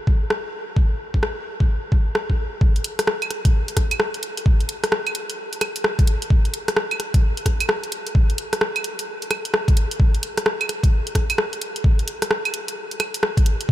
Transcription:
0.07 kick
0.30 cross-stick
0.77 kick
1.14 kick
1.23 cross-stick
1.60 kick
1.92 kick
2.15 cross-stick
2.30 kick
2.61 kick
2.76 closed hi-hat
2.84 closed hi-hat
2.99 cross-stick, closed hi-hat
3.07 cross-stick
3.22 closed hi-hat, claves
3.31 cross-stick, closed hi-hat
3.45 kick, closed hi-hat
3.68 closed hi-hat
3.77 kick, cross-stick, closed hi-hat
3.91 closed hi-hat, claves
4.00 cross-stick
4.14 closed hi-hat
4.23 closed hi-hat
4.37 closed hi-hat
4.46 kick
4.60 closed hi-hat
4.69 closed hi-hat
4.84 cross-stick, closed hi-hat
4.92 cross-stick
5.07 closed hi-hat, claves
5.15 closed hi-hat
5.30 closed hi-hat
5.53 closed hi-hat
5.61 cross-stick, closed hi-hat, claves
5.76 closed hi-hat
5.84 cross-stick
5.99 kick, closed hi-hat
6.07 closed hi-hat
6.22 closed hi-hat
6.30 kick
6.45 closed hi-hat
6.54 closed hi-hat
6.68 cross-stick, closed hi-hat
6.77 cross-stick
6.91 closed hi-hat, claves
7.00 cross-stick, closed hi-hat
7.14 kick, closed hi-hat
7.37 closed hi-hat
7.46 kick, cross-stick, closed hi-hat
7.60 closed hi-hat, claves
7.69 cross-stick
7.84 closed hi-hat
7.92 closed hi-hat
8.07 closed hi-hat
8.15 kick
8.30 closed hi-hat
8.38 closed hi-hat
8.53 cross-stick, closed hi-hat
8.61 cross-stick
8.76 closed hi-hat, claves
8.84 closed hi-hat
8.99 closed hi-hat
9.22 closed hi-hat
9.31 cross-stick, closed hi-hat, claves
9.45 closed hi-hat
9.54 cross-stick
9.68 kick, closed hi-hat
9.77 closed hi-hat
9.91 closed hi-hat
10.00 kick
10.14 closed hi-hat
10.23 closed hi-hat
10.38 cross-stick, closed hi-hat
10.46 cross-stick
10.61 closed hi-hat, claves
10.69 cross-stick, closed hi-hat
10.83 kick, closed hi-hat
11.07 closed hi-hat
11.15 kick, cross-stick, closed hi-hat
11.30 closed hi-hat, claves
11.38 cross-stick
11.53 closed hi-hat
11.62 closed hi-hat
11.76 closed hi-hat
11.84 kick
11.99 closed hi-hat
12.08 closed hi-hat
12.22 cross-stick, closed hi-hat
12.31 cross-stick
12.45 closed hi-hat, claves
12.54 closed hi-hat
12.68 closed hi-hat
12.91 closed hi-hat
13.00 cross-stick, closed hi-hat, claves
13.14 closed hi-hat
13.23 cross-stick
13.37 kick, closed hi-hat
13.46 closed hi-hat
13.61 closed hi-hat

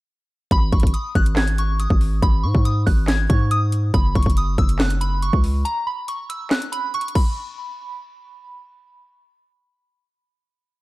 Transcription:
0.51 G#1 B5, kick, closed hi-hat
0.72 G#1 C#6, kick, closed hi-hat
0.80 kick, closed hi-hat
0.87 closed hi-hat
0.94 D#6, closed hi-hat
1.15 G#1 F#6, kick, closed hi-hat
1.26 closed hi-hat
1.36 G#6, snare, clap, closed hi-hat
1.48 closed hi-hat
1.58 C#6, closed hi-hat
1.80 D#6, closed hi-hat
1.90 G#1, kick
2.01 open hi-hat
2.22 G#1 B5, kick, closed hi-hat
2.43 G#2 C#6
2.55 G#2, kick
2.65 D#6, closed hi-hat
2.86 G#1 F#6, kick, open hi-hat
3.08 G#6, snare, clap, closed hi-hat
3.30 G#2 C#6, kick, closed hi-hat
3.51 D#6, closed hi-hat
3.72 closed hi-hat
3.94 F#1 B5, kick, closed hi-hat
4.15 F#1 C#6, kick, closed hi-hat
4.23 F#1, kick, closed hi-hat
4.30 closed hi-hat
4.37 D#6, closed hi-hat
4.58 F#1 E6, kick, closed hi-hat
4.69 closed hi-hat
4.79 F#6, snare, clap, closed hi-hat
4.90 closed hi-hat
5.01 B5, closed hi-hat
5.22 C#6, closed hi-hat
5.33 C#2, kick
5.44 open hi-hat
5.65 A#5, closed hi-hat
5.87 B5
6.08 C#6, closed hi-hat
6.30 E6, closed hi-hat
6.50 F#6, snare, clap, closed hi-hat
6.62 closed hi-hat
6.72 B5, closed hi-hat
6.94 C#6, closed hi-hat
7.01 closed hi-hat
7.08 closed hi-hat
7.15 B5, kick, crash

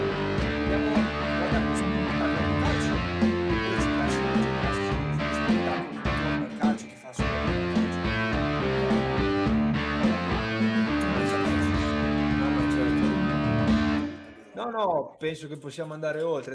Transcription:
0.09 G1 G2 D3 G3
0.38 D2 D3 A3 D4, kick, crash
0.67 kick
0.82 snare
0.94 D2 D3 A3 D4, snare, crash
1.21 D3 A3 D4
1.51 D2 D3 A3 D4, kick, snare
1.80 D2, high tom
1.95 high tom
2.06 D2 D3 A3 D4, mid tom
2.35 D2 D3 A3 D4, floor tom
2.50 floor tom
2.64 D2 D3 A3 D4, kick, crash
2.93 F2 F3 C4 F4, kick
3.21 snare, crash
3.49 A2 A3 E4 A4, kick
3.65 snare
3.77 D2 D3 A3 D4, kick, crash
4.06 C2 C3 G3 C4
4.21 snare
4.34 snare, crash
4.62 G2 G3 D4 G4, kick
4.89 D2 D3 A3, kick, crash
5.19 D2 D3 A3 D4
5.48 F2 F3 C4 F4, snare, crash
5.75 muted fingered electric bass stroke, muted distorted electric guitar stroke
5.91 snare
6.04 D2 D3 A3 D4, kick, crash
6.48 snare
6.63 snare, crash
7.18 D2 D3 A3 D4, kick, crash
7.47 F2 F3 C4 F4, kick
7.75 snare, crash
8.04 A2 A3 E4 A4, kick
8.31 D2 D3 A3 D4, kick, crash
8.59 C2 C3 G3 C4
8.75 snare
8.90 snare, crash
9.17 G2 G3 D4 G4, kick
9.45 D2 D3 A3, kick, crash
9.74 D2 D3 A3 D4
10.03 F2 F3 C4 F4, snare, crash
10.30 A2 A3 E4 A4, kick
10.60 snare
10.75 snare
10.86 D2 D3 A3 D4
11.03 high tom
11.15 G2 G3 D4 G4, mid tom
11.44 D2 D3 A3 D4, floor tom
11.59 floor tom
11.72 D2 D3 A3, kick, crash
11.76 D4
12.03 kick, crash
12.18 crash
12.31 kick, crash
12.45 crash
12.59 kick, crash
12.73 crash
12.88 kick, crash
13.02 snare
13.16 high tom
13.30 mid tom
13.44 mid tom
13.59 floor tom
13.66 D2 D3 A3, kick, snare, crash
13.70 D4

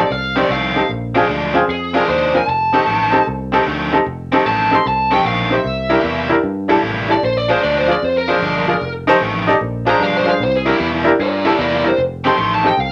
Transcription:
0.00 D5
0.10 C2 F5
0.35 F2 D#3 A3 C4 D#4 G4 C5 D5
0.49 C2 F2 D#3 A3 C4 F5
0.75 C4 D#4 G4 A4
0.89 A#1
1.14 A#2 F3 G#3 C4 D4 F4 G#4
1.28 D2 A#2 F3 G#3 D4
1.54 C4 D4 F4 G#4
1.68 F2 G#4
1.93 A#2 F3 G#3 C4 D4 F4 G#4 A#4
2.07 D#2 A#2 F3 G#3 D4 C5
2.33 C4 D4 F4 A#4 G#5
2.47 F1 A5
2.73 F2 D#3 A3 C4 D#4 G4 A4
2.86 A1 F2 D#3 A3 C4
3.11 C4 D#4 G4 A4
3.27 C2
3.52 F2 D#3 A3 C4 D#4 G4 A4
3.66 D2 F2 D#3 A3 C4
3.91 C4 D#4 G4 A4
4.06 F1
4.32 F2 D#3 A3 C4 D#4 G4 A4
4.45 A1 F2 D#3 A3 C4 A5
4.71 C4 D#4 G4 A4 C6
4.86 C2 A5
5.10 F2 D#3 A3 C4 D#4 G4 A4 G5
5.24 A#1 F2 D#3 A3 C4 F5
5.50 C4 D#4 G4 C5
5.54 E5
5.64 C2
5.89 C3 G3 A#3 D4 E4 G4 A#4
6.03 E2 C3 G3 A#3 E4
6.29 D4 E4 G4 A#4
6.43 G2
6.68 C3 G3 A#3 D4 E4 G4 A4
6.83 A1 C3 G3 A#3 E4
7.08 D4 E4 G4 A4 D5
7.23 A#1 C5
7.37 D5
7.48 A#2 F3 G#3 D4 F4 G#4 C5
7.62 D2 A#2 F3 G#3 D4 D5
7.78 C5
7.87 D4 F4 G#4 D5
7.92 D5
8.02 F2 C5
8.17 A#4
8.28 A#2 F3 G#3 D4 F4 G#4 C5
8.41 G1 A#2 F3 G#3 D4
8.67 D4 F4 G#4 D5
8.81 F1
9.07 F2 D#3 A3 C4 D#4 G4 A4 C5
9.21 A1 F2 D#3 A3 C4
9.47 D#4 G4 A4 D5
9.61 A#1
9.85 A#2 F3 G#3 D4 F4 G#4 C5
9.90 A#5
10.00 G2 A#2 F3 G#3 D4 F5
10.17 C5
10.25 D4 F4 G#4 C5
10.29 F5
10.40 C2 C5
10.56 G#4
10.65 C3 G3 A#3 D4 E4 G4 A#4
10.70 E4
10.79 E2 C3 G3 A#3 E4
11.04 D4 E4 G4 A#4
11.19 G2 A#4 D5
11.44 C3 G3 A#3 D4 E4 G4 A4
11.49 A#4 D5
11.58 E2 C3 G3 A#3 E4 A#4
11.62 D5
11.84 D4 E4 G4 A#4
11.88 C5
11.98 F1
12.24 F2 D#3 A3 C4 D#4 G4 A4 C6
12.37 A1 F2 D#3 A3 C4
12.55 A5
12.64 C4 D#4 G4 A4 G5
12.77 C2 F5

